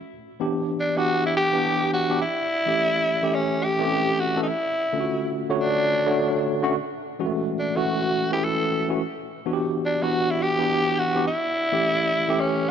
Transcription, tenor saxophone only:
0.80 0.99 D4 medium
0.97 1.25 F#4 loud
1.26 1.36 E4 medium
1.37 1.89 G4 loud
1.93 2.19 F#4 loud
2.22 3.37 E4 loud
3.35 3.65 C#4 medium
3.64 4.21 G4 loud
4.20 4.42 F#4 medium
4.43 4.49 D#4 medium
4.48 5.34 E4 loud
5.61 6.42 D4 loud
7.59 7.78 D4 medium
7.76 8.32 F#4 loud
8.33 8.45 G4 loud
8.44 8.89 A4 loud
9.85 10.04 D4 medium
10.03 10.32 F#4 loud
10.31 10.44 E4 loud
10.42 11.00 G4 loud
10.99 11.27 F#4 loud
11.27 12.42 E4 loud
12.40 12.70 C#4 medium

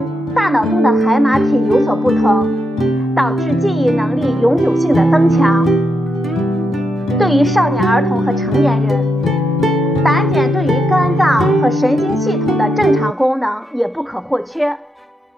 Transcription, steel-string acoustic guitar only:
0.00 1.32 D3 medium
0.27 2.40 D4 soft
0.63 2.05 A3 medium
1.34 2.86 D3 medium
1.70 4.57 G4 medium
2.06 2.87 A3 medium
2.41 2.86 D4 medium
2.77 4.20 C3 medium
3.49 4.92 E3 medium
4.21 5.64 C3 medium
4.57 5.73 E4 medium
4.93 5.74 E3 medium
5.29 6.71 B3 medium
5.64 7.06 B2 medium
6.36 7.79 G3 medium
6.72 8.15 D4 soft
7.08 8.51 B2 medium
7.44 8.60 F#4 medium
7.79 9.23 G3 medium
8.16 8.60 D4 medium
8.51 9.94 C#3 medium
9.23 10.65 E3 medium
9.59 11.02 C#4 medium
9.95 11.47 C#3 medium
10.31 12.12 G4 medium
10.67 11.38 E3 medium
11.03 11.47 C#4 medium
11.39 12.80 D3 medium
12.09 13.12 A3 medium
12.46 13.12 D4 soft
12.81 13.12 D3 medium

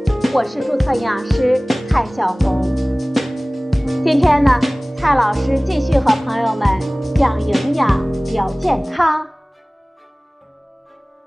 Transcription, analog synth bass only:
2.42 2.96 C2 loud
3.74 3.86 G1 medium
4.24 4.58 A#1 medium
4.98 5.19 G1 medium
5.35 6.03 C2 loud
6.66 6.79 C2 medium
7.03 7.08 D2 soft
7.16 7.50 D2 medium
7.90 8.82 F1 medium

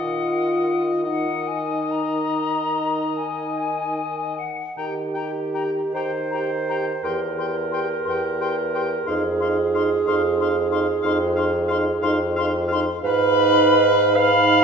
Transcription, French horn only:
0.00 1.07 F4 medium
1.05 4.39 D#4 soft
4.79 4.95 G4 soft
5.16 5.32 G4 soft
5.55 5.71 G4 soft
5.95 6.11 G4 soft
6.33 6.49 G4 soft
6.69 6.85 G4 soft
7.03 7.19 G4 soft
7.37 7.53 G4 soft
7.71 7.87 G4 medium
8.06 8.22 G4 soft
8.39 8.55 G4 soft
8.73 8.89 G4 soft
9.07 9.23 D#4 medium
9.42 9.57 D#4 medium
9.74 9.89 D#4 medium
10.05 10.21 D#4 medium
10.38 10.53 D#4 medium
10.71 10.86 D#4 medium
11.04 11.19 D#4 medium
11.37 11.52 D#4 medium
11.70 11.86 D#4 medium
12.04 12.20 D#4 medium
12.38 12.53 D#4 medium
12.71 12.86 D#4 medium
13.06 14.13 D#4 medium
14.18 14.64 D#4 medium

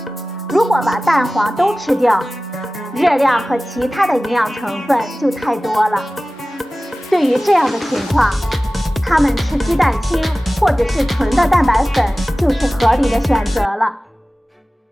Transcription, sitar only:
0.50 0.66 F#4 medium
0.82 0.93 D4 medium
1.03 1.14 C#4 medium
1.24 1.41 F#3 medium
1.57 1.73 A3 medium
2.21 2.38 B3 medium
2.53 2.64 F#3 medium
2.75 2.86 G#3 medium
2.96 3.13 A3 loud
3.28 3.45 C#4 medium
3.92 4.09 C#4 medium
4.25 4.36 A3 medium
4.46 4.57 B3 medium
4.67 4.84 C#4 loud
5.00 5.16 E4 medium
5.64 5.80 F#4 medium
5.96 6.07 C#4 medium
6.17 6.29 D4 medium
6.39 6.56 C#4 loud
6.71 6.88 E4 medium
7.35 7.52 G#4 loud
7.67 7.78 G#4 medium
7.89 8.00 G#4 medium
8.10 8.27 F#3 loud
8.42 8.59 A3 loud
9.07 9.23 B3 medium
9.39 9.50 F#3 medium
9.60 9.71 G#3 medium
9.82 9.98 A3 loud
10.14 10.30 C#4 medium
10.78 10.95 C#4 loud
11.10 11.21 A3 medium
11.32 11.43 B3 medium
11.53 11.70 B3 loud
11.85 12.02 C#4 medium
12.50 12.66 E4 loud
12.82 12.93 B3 medium
13.03 13.14 C#4 medium
13.25 13.41 C#4 loud
13.57 13.65 E4 loud

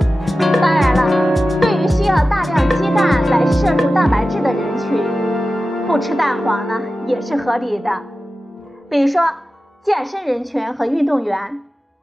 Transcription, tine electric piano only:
0.40 0.78 F#3 medium
0.40 0.78 D#4 medium
0.40 0.79 F4 medium
0.40 0.79 C#5 loud
0.80 1.04 F#3 medium
0.80 1.05 D#4 medium
0.80 1.06 F4 medium
0.80 1.06 C#5 medium
1.06 2.14 F#3 medium
1.06 2.15 D#4 medium
1.10 2.16 F4 medium
1.10 2.17 C#5 medium
2.55 2.94 F3 medium
2.55 2.94 D4 medium
2.55 2.95 E4 medium
2.55 2.95 C5 loud
2.96 3.20 F3 medium
2.96 3.21 D4 medium
2.96 3.22 E4 medium
2.96 3.22 C5 medium
3.21 4.04 F3 medium
3.21 4.05 D4 medium
3.21 4.06 E4 medium
3.28 4.07 C5 medium
4.01 8.56 G3 medium
4.01 8.59 A#3 medium
4.07 8.63 F4 medium
4.07 8.66 A4 medium

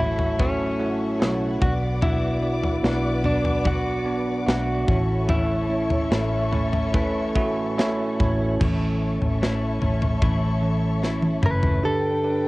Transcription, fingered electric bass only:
0.00 1.21 A1 medium
1.21 1.59 B1 medium
1.62 2.80 B1 medium
2.84 4.43 B1 loud
4.47 4.85 B1 medium
4.88 6.07 A1 medium
6.11 8.16 A1 medium
8.20 8.58 A1 medium
8.61 9.18 A1 medium
9.22 9.78 A1 medium
9.82 10.19 A1 medium
10.22 11.39 A1 loud
11.43 11.80 F#1 medium

